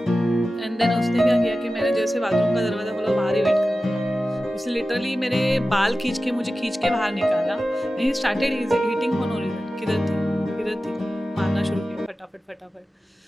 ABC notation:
X:1
M:4/4
L:1/16
Q:"Swing 16ths" 1/4=80
K:Ab
V:1 name="Upright piano"
z4 f2 e3 d3 e4 | c d e8 z6 | z4 f2 e2 c6 B2- | B8- B2 z6 |]
V:2 name="Steel-string acoustic guitar"
[B,,F,B,DFB]2 [B,DFB]2 [B,,F,B,DFB]3 [B,DFB]2 [B,DFB] [B,DFB]2 [B,,F,B,DFB]2 [G,EGc] [EGc] | [C,G,EGc]2 [G,EGc]2 [C,G,EGc]3 [EGc]2 [EGc] [G,EGc]2 [C,G,EGc]2 [G,EGc] [EGc] | [A,CEB]2 [A,CEB]2 [A,CEB]3 [CEB]2 [CEB] [A,CEB]2 [A,CEB]2 [A,CEB] [CEB] | [G,,E,G,B,EB]2 [G,B,EB]2 [G,,E,G,B,EB]3 [G,B,EB]2 [G,B,EB] [G,B,EB]2 [G,,E,G,B,EB]2 [G,B,EB] [G,B,EB] |]